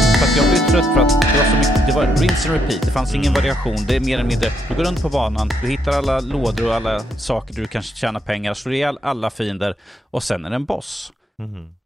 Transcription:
Already playing: E1 A3 A4 F#5
0.02 mid tom, open hi-hat, shaker
0.14 B3, finger snap, kick, open hi-hat, shaker
0.28 B3, shaker
0.41 E1 D4, frame drum
0.55 open hi-hat, shaker
0.68 E4, kick, open hi-hat, shaker
0.83 shaker
0.95 E1 D4
1.09 E1, open hi-hat, shaker
1.22 A3, finger snap, kick, open hi-hat, shaker
1.37 shaker
1.48 A3
1.63 open hi-hat, shaker
1.75 F#1, kick, shaker
1.90 shaker
2.02 F#1, frame drum
2.16 mid tom, shaker
2.29 finger snap, kick, shaker
2.43 shaker
2.56 F#1, frame drum
2.70 shaker
2.83 kick, shaker
2.97 F#1, shaker
3.24 C#2, shaker
3.36 finger snap, kick, shaker
3.50 F#1, shaker
3.77 shaker
3.89 F#1, kick, shaker
4.04 shaker
4.16 F#1, mid tom, frame drum
4.30 mid tom, shaker
4.43 finger snap, kick, shaker
4.58 shaker
4.70 F#1, frame drum
4.85 shaker
4.96 kick, shaker
5.11 C#2, shaker
5.38 C#2, shaker
5.50 C#2, finger snap, kick, shaker
5.65 E1, shaker
5.77 C#2
5.92 shaker
6.04 F#1, kick, shaker
6.19 shaker
6.30 F#1, frame drum
6.45 mid tom, shaker
6.58 finger snap, kick, shaker
6.72 shaker
6.84 F#1, frame drum
6.99 shaker
7.11 kick, shaker
7.25 F#1, shaker
7.52 C#2, shaker
7.65 finger snap, kick, shaker
7.79 F#1, shaker
8.06 shaker
8.18 F#1, kick, shaker
8.32 shaker
8.45 F#1, mid tom, frame drum
8.59 mid tom, shaker
8.72 finger snap, kick, shaker
8.87 shaker
8.98 F#1, frame drum
9.13 shaker
9.25 kick, shaker
9.40 C#2, shaker
9.66 C#2, shaker
9.79 C#2, finger snap, kick, shaker
9.94 E1, shaker
10.06 C#2
10.20 shaker

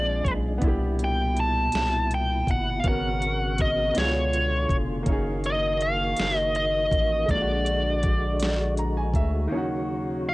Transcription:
Already playing: A#1 A#2 G#3 C4 D4 F4 G#4 D5
0.25 B1, kick, closed hi-hat
0.58 B3 D4, kick, closed hi-hat
0.62 C2 B2 E4
0.68 G4
0.99 closed hi-hat
1.04 G5
1.37 A5, closed hi-hat
1.72 C2, snare, closed hi-hat
2.11 G5, closed hi-hat
2.47 G1 F#5, kick, closed hi-hat
2.80 F5
2.84 G#1 C#3 B3 C#4 F#4 A#4 F#5, kick, closed hi-hat
2.88 A#4
3.22 closed hi-hat
3.58 D#5, kick, closed hi-hat
3.94 C#2 D3 B3 D4 F4, closed hi-hat
3.98 G#4 C#5, snare
4.33 closed hi-hat
4.69 F1, kick, closed hi-hat
5.03 A#3 C#4, kick, closed hi-hat
5.07 F#1 D#3 A#3 D#4 F#4
5.12 G#4
5.44 D#5, closed hi-hat
5.81 F5, closed hi-hat
6.17 F#1, snare, closed hi-hat
6.38 D#5
6.55 D#5, closed hi-hat
6.91 A1, kick, closed hi-hat
7.26 A#1 D3 G#3 A#3, kick, closed hi-hat
7.31 D4 D5
7.35 F4
7.42 F#4
7.66 closed hi-hat
8.03 kick, closed hi-hat
8.40 snare, closed hi-hat
8.77 A#5, closed hi-hat
8.97 G#5
9.14 D2 E5, kick, closed hi-hat
9.48 C#3 D#3 F#3 A#3
9.52 D#2 C#4 D#4 F#4
9.57 F#4
10.29 F5

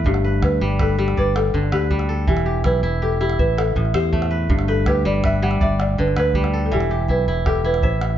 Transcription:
Already playing: A2 A3 E4 B4 C5
0.04 G1 G2 G4, calabash thump
0.14 calabash click
0.24 B4
0.42 D2 B4, calabash thump, calabash click
0.61 G1 G3
0.79 A4 B4, calabash thump, calabash click
0.99 G3 G4
1.08 calabash click
1.17 G1 B4 D5, calabash thump
1.36 A4, calabash click
1.54 G1 D3, calabash thump, calabash click
1.63 calabash click
1.72 D2 G4 B4, calabash click
1.91 G3, calabash thump
1.99 calabash click
2.09 A4
2.27 E1 E3 G4, calabash thump
2.37 calabash click
2.46 G4
2.64 B1 E4 B4, calabash thump, calabash click
2.83 E1 E4
3.02 G4 A4
3.21 E4 G4
3.30 calabash click
3.39 A1 B4 E5, calabash thump
3.58 A4, calabash click
3.76 A1 A2, calabash thump, calabash click
3.85 calabash click
3.94 E2 G4 C5, calabash click
4.13 A3, calabash thump
4.22 calabash click
4.31 B4
4.49 G1 G2, calabash thump
4.59 calabash click
4.68 A4 B4
4.86 D2 G4 B4, calabash thump, calabash click
5.05 G1 G3 D5
5.24 B4 E5, calabash thump, calabash click
5.42 G3 F#5
5.51 calabash click
5.61 G1 D5 E5, calabash thump
5.80 D5, calabash click
5.98 G1 D3 B4, calabash thump, calabash click
6.08 calabash click
6.16 D2 B4, calabash click
6.34 G3, calabash thump
6.44 calabash click
6.54 A4
6.66 A4
6.72 E1 E3 G4, calabash thump, calabash click
6.80 calabash click
6.90 G4, calabash click
7.08 B1 E4 B4, calabash thump
7.28 E1 E4
7.46 G4 A4, calabash thump, calabash click
7.56 calabash click
7.64 E4 B4, calabash click
7.74 calabash click
7.82 A1 C5 E5, calabash thump
8.01 calabash click

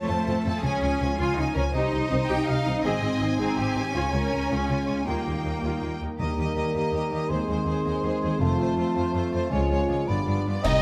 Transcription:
Already playing: F3 A3 C4 C5
0.07 F2 C4 F4 C5 A5
0.26 F2 C4 F4 C5 A5
0.43 F2 A3 C4 F4 A4 A5
0.48 C4
0.61 C#2 C#3 C#4 G#4 G#5
0.66 C#4 F4
0.82 C#2 C#4 F4 G#5
0.99 C#2 F3 C#4 F4 F5 G#5
1.19 C#2 C#4 F4 C#5 G#5
1.37 C#2 C#4 D#4 F4 F5 G#5
1.54 C#2 F3 C#4 F4 A#4 G#5
1.72 C2 C3 D#4 G4 C5 D#5
1.92 C2 D#4 G4
2.09 C2 D#3 C4 D#4 C5
2.28 C2 D#4 G4 G5
2.47 C2 D#4 G4 D#5 F5
2.65 C2 D#3 C4 D#4 C5
2.83 G#1 G#2 C4 G#4 D#5 G#5
3.02 G#1 C4 D#4 G#4
3.19 G#1 D#3 C4 D#4 C5
3.39 G#1 C4 D#4 G#4 C6
3.57 G#1 C4 G4 G#4 D#5
3.75 G#1 D#3 C4 D#4 C5
3.94 C#2 C#3 G#3 C#4 F4
4.13 C#2 C#4 F4 A#4
4.31 C#2 C#4 C#5
4.48 C#2 G#3 C#4 F4 G#4 G#5
4.69 C#2 C#4 F4 C#5
4.87 C#2 C#4 G#4
5.05 D#2 D#3 G3 A#3 D#4 F4 G5
5.26 D#2 A#3 F4
5.44 D#2 A#3 D#4 A#4
5.63 D#2 A#3 F4 G5
5.82 D#2 A#3 F4 F5
6.00 D#2 A#3 D#4 A#4
6.18 D#2 D#3 G3 A#3 G4 A#4 D#5 A#5
6.37 D#2 A#3 D#4 G4 D#5
6.55 D#2 A#3 G4 A#4 D#5
6.73 D#2 A#3 G4 D#5
6.92 D#2 A#3 G4 A#4 D#5
7.11 D#2 A#3 G4 D#5
7.29 D#2 D#3 G#3 C4 G#4 C5 C6
7.48 D#2 G#3 D#4 G#4 C5
7.66 D#2 G#3 G#4 C5
7.85 D#2 G#3 G#4 C5 D#5
8.03 D#2 G#3 G#4 C5
8.22 D#2 G#3 G#4 C5
8.40 F1 F2 F3 A3 F4 C5 A5
8.58 F2 A3 F4 C5
8.77 F2 A3 F4 C5
8.96 F2 A3 F4 C5 F5
9.14 F2 A3 F4 C5
9.32 F2 A3 F4 A4 C5
9.50 C#2 C#3 G#3 C#4 F4 C#5 G#5
9.69 C#2 G#3 C#4 F4 C#5
9.87 C#2 G#3 F4 G#4 C#5
10.07 G1 G2 G3 B3 D4 F4 D5 B5
10.26 G2 B3 D4 F4 D5
10.46 G2 B3 F4 B4 D5
10.63 C2 C3 G3 C4 D#4 G4 D#5, concert bass drum, crash
10.75 G3

